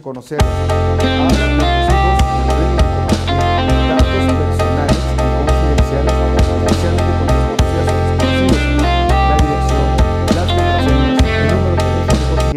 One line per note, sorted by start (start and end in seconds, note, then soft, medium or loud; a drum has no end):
0.37 1.26 F1 loud
0.37 3.95 A3 medium
0.37 3.94 C4 medium
0.37 3.95 D#4 medium
0.37 3.95 F4 medium
0.37 0.62 G4 medium
0.37 0.62 A4 medium
0.37 0.62 D#5 medium
0.37 kick medium
0.37 ride medium
0.69 0.92 G4 medium
0.69 0.92 A4 medium
0.69 0.92 D#5 medium
0.69 ride soft
0.98 1.22 G4 medium
0.98 1.22 A4 soft
0.98 1.22 D#5 medium
0.98 ride medium
1.04 1.31 C4 medium
1.28 1.85 C2 medium
1.28 1.52 G4 soft
1.28 1.52 A4 soft
1.28 1.52 D#5 soft
1.28 snare medium
1.28 ride medium
1.34 1.61 D4 medium
1.58 1.81 G4 soft
1.58 1.82 A4 soft
1.58 1.82 D#5 medium
1.58 ride medium
1.62 1.92 F4 medium
1.88 2.16 C2 medium
1.88 2.11 G4 medium
1.88 2.11 A4 soft
1.88 2.11 D#5 medium
1.88 ride medium
1.92 3.22 G4 medium
2.18 2.75 C2 medium
2.18 2.41 G4 soft
2.18 2.42 A4 soft
2.18 2.42 D#5 soft
2.18 kick medium
2.18 ride medium
2.48 2.71 G4 soft
2.48 2.72 A4 soft
2.48 2.72 D#5 soft
2.48 ride medium
2.77 3.07 F1 medium
2.77 3.01 G4 medium
2.77 3.01 A4 soft
2.77 3.01 D#5 medium
2.77 kick medium
2.77 ride medium
3.08 3.65 F1 medium
3.08 3.31 G4 soft
3.08 3.31 A4 soft
3.08 3.31 D#5 medium
3.08 ride medium
3.12 snare medium
3.29 3.56 F4 medium
3.38 3.61 G4 soft
3.38 3.61 A4 soft
3.38 3.61 D#5 medium
3.38 ride soft
3.58 4.00 C4 medium
3.67 3.83 C2 medium
3.67 3.91 G4 medium
3.67 3.91 A4 soft
3.67 3.91 D#5 medium
3.67 ride soft
3.97 4.85 F1 medium
3.97 4.21 G4 medium
3.97 4.21 A4 medium
3.97 4.21 D#5 medium
3.97 kick loud
3.97 ride medium
4.03 4.30 C4 medium
4.28 4.51 G4 medium
4.28 4.51 A4 soft
4.28 4.51 D#5 medium
4.28 ride soft
4.59 4.82 G4 medium
4.59 4.82 A4 medium
4.59 4.82 D#5 medium
4.59 ride medium
4.88 5.45 C2 medium
4.88 5.11 G4 medium
4.88 5.11 A4 medium
4.88 5.11 D#5 medium
4.88 snare medium
4.88 ride medium
5.18 5.41 G4 medium
5.18 5.41 A4 medium
5.18 5.41 D#5 medium
5.18 ride soft
5.47 5.76 C2 medium
5.47 5.71 G4 medium
5.47 5.71 A4 medium
5.47 5.71 D#5 medium
5.47 ride medium
5.78 6.35 C2 medium
5.78 6.01 G4 medium
5.78 6.01 A4 soft
5.78 6.01 D#5 medium
5.78 kick medium
5.78 ride medium
6.07 6.31 G4 medium
6.07 6.31 A4 medium
6.07 6.31 D#5 medium
6.07 ride medium
6.37 6.67 F1 medium
6.37 6.60 G4 medium
6.37 6.61 A4 soft
6.37 6.61 D#5 medium
6.37 kick medium
6.37 ride medium
6.42 snare soft
6.66 7.24 F1 medium
6.66 6.90 G4 medium
6.66 6.90 A4 medium
6.66 6.90 D#5 medium
6.66 ride medium
6.71 snare loud
6.98 7.21 G4 medium
6.98 7.21 A4 medium
6.98 7.21 D#5 medium
6.98 ride medium
7.27 7.43 C2 medium
7.27 7.51 G4 medium
7.27 7.51 A4 medium
7.27 7.51 D#5 medium
7.27 ride medium
7.58 8.45 F1 medium
7.58 11.16 F3 medium
7.58 11.16 A3 medium
7.58 11.16 C4 medium
7.58 11.16 D#4 medium
7.58 7.81 G4 medium
7.58 7.81 A4 medium
7.58 7.82 D#5 medium
7.58 kick loud
7.58 ride medium
7.87 8.11 G4 medium
7.87 8.11 A4 medium
7.87 8.11 D#5 medium
7.87 ride medium
8.19 8.41 G4 medium
8.19 8.42 A4 soft
8.19 8.42 D#5 medium
8.19 ride medium
8.23 8.50 C4 medium
8.48 9.05 C2 medium
8.48 8.71 G4 soft
8.48 8.71 A4 soft
8.48 8.71 D#5 medium
8.48 snare medium
8.48 ride medium
8.53 8.80 D4 medium
8.77 9.01 G4 soft
8.77 9.01 A4 soft
8.77 9.01 D#5 soft
8.77 ride medium
8.84 9.12 F4 medium
9.08 9.36 C2 medium
9.08 9.32 G4 medium
9.08 9.32 A4 medium
9.08 9.32 D#5 medium
9.08 ride medium
9.12 10.42 G4 medium
9.39 9.95 C2 medium
9.39 9.62 G4 soft
9.39 9.62 A4 soft
9.39 9.62 D#5 soft
9.39 kick medium
9.39 ride medium
9.69 9.92 G4 medium
9.69 9.92 A4 soft
9.69 9.92 D#5 medium
9.69 ride medium
9.98 10.26 F1 medium
9.98 10.21 G4 medium
9.98 10.21 A4 medium
9.98 10.22 D#5 medium
9.98 kick medium
9.98 ride soft
10.27 10.86 F1 medium
10.27 10.51 G4 soft
10.27 10.51 A4 soft
10.27 10.51 D#5 medium
10.27 snare loud
10.27 ride medium
10.50 10.76 F4 medium
10.57 10.81 G4 soft
10.57 10.81 A4 soft
10.57 10.81 D#5 soft
10.57 ride medium
10.79 11.20 C4 medium
10.86 11.03 C2 medium
10.86 11.10 G4 medium
10.86 11.10 A4 soft
10.86 11.10 D5 medium
10.86 ride soft
11.17 12.06 F1 loud
11.17 12.52 D#3 medium
11.17 12.52 F3 medium
11.17 12.52 A3 medium
11.17 12.52 C4 medium
11.17 11.41 G4 medium
11.17 11.41 A4 soft
11.17 11.41 D#5 medium
11.17 kick loud
11.17 ride medium
11.25 11.51 A3 medium
11.48 11.71 G4 soft
11.48 11.71 A4 soft
11.48 11.71 D#5 medium
11.48 ride soft
11.77 12.01 G4 medium
11.77 12.01 A4 medium
11.77 12.01 D#5 medium
11.77 ride medium
12.08 12.52 C2 medium
12.08 12.31 G4 medium
12.08 12.32 A4 medium
12.08 12.31 D#5 medium
12.08 ride medium
12.13 snare medium
12.37 12.52 G4 medium
12.37 12.52 A4 medium
12.37 12.52 D#5 medium
12.37 ride medium